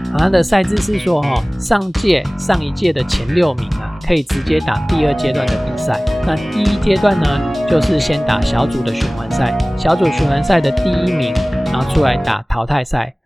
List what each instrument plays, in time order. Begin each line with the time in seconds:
Already playing: slap bass B1
0.05 closed hi-hat
0.19 kick, closed hi-hat
0.48 closed hi-hat
0.64 slap bass B1, closed hi-hat
0.77 kick, snare, clap
0.93 slap bass B2, closed hi-hat
1.07 closed hi-hat
1.22 slap bass A#2, closed hi-hat
1.36 slap bass B1, kick, closed hi-hat
1.52 closed hi-hat
1.66 closed hi-hat
1.81 closed hi-hat
1.95 kick, snare, clap
2.24 slap bass F#1, closed hi-hat
2.40 closed hi-hat
2.54 slap bass F#1, kick, closed hi-hat
2.84 closed hi-hat
2.99 slap bass F#1, closed hi-hat
3.13 muted slap bass stroke, kick, snare, clap
3.28 slap bass F#2, closed hi-hat
3.42 closed hi-hat
3.58 slap bass F#1, closed hi-hat
3.72 slap bass G#1, kick, closed hi-hat
4.01 closed hi-hat
4.16 closed hi-hat
4.30 slap bass F#2, kick, snare, clap
4.46 slap bass D#2
4.60 soft synth lead G#5, closed hi-hat
4.75 slap bass G1, closed hi-hat
4.89 slap bass G#1, analog synth pad F#3 B3 G#4, analog polysynth B3 D#4 F#4 G#4 D#5, soft synth lead F5, kick, closed hi-hat
5.19 soft synth lead D#5, closed hi-hat
5.34 slap bass G#2, closed hi-hat
5.48 slap bass G#1, soft synth lead D#5, kick, snare, clap
5.72 soft synth lead D5
5.78 soft synth lead D#5, closed hi-hat
5.94 closed hi-hat
6.07 analog polysynth B3 D#4 F#4 G#4 D#5, kick, closed hi-hat
6.23 slap bass G#1, closed hi-hat
6.36 slap bass G#2, closed hi-hat
6.52 closed hi-hat
6.66 kick, snare, clap
6.81 slap bass G#1
6.95 slap bass G#1, analog polysynth B3 D#4 F#4 G#4 D#5, soft synth lead G#5, closed hi-hat
7.11 slap bass A1, closed hi-hat
7.24 slap bass A#1, analog synth pad C#3 A#3, analog polysynth A#3 C#4 F4 G#4 B4, soft synth lead F5, kick, closed hi-hat
7.32 analog polysynth C#5
7.54 soft synth lead D#5, closed hi-hat
7.70 slap bass A#1, closed hi-hat
7.83 muted slap bass stroke, kick, snare, clap
7.99 slap bass A#2, closed hi-hat
8.13 soft synth lead D#5, closed hi-hat
8.29 slap bass A#1, closed hi-hat
8.42 slap bass A#1, analog polysynth A#3 C#4 F4 G#4 C#5, kick, closed hi-hat
8.59 closed hi-hat
8.72 closed hi-hat
8.87 closed hi-hat
9.01 slap bass G#1, kick, snare, clap
9.17 closed hi-hat
9.30 slap bass B1, analog synth pad D#3 B3 A#4, analog polysynth B3 D#4 F#4 A#4 D#5, soft synth lead F5, closed hi-hat
9.46 closed hi-hat
9.60 soft synth lead F#5, kick, closed hi-hat
9.89 soft synth lead G#5, closed hi-hat
10.04 slap bass B2, closed hi-hat
10.18 slap bass B1, soft synth lead F5, kick, snare, clap
10.48 soft synth lead D#5, closed hi-hat
10.64 closed hi-hat
10.77 analog polysynth B3 D#4 F#4 A#4 D#5, kick, closed hi-hat
10.93 slap bass B1
11.07 slap bass B2, closed hi-hat
11.22 closed hi-hat
11.36 kick, snare, clap
11.52 slap bass B1
11.66 slap bass F#1, analog synth pad D#3 A#3 G#4, analog polysynth A#3 D#4 F#4 G#4 C#5, soft synth lead G#5, closed hi-hat
11.81 slap bass F1, closed hi-hat
11.90 soft synth lead F#5
11.95 slap bass F#1, soft synth lead F5, kick, closed hi-hat
12.25 closed hi-hat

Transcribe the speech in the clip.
好像的赛制是说，哈，上届上一届的前六名啊，可以直接打第二阶段的比赛。那第一阶段呢，就是先打小组的循环赛，小组循环赛的第一名，然后出来打淘汰赛。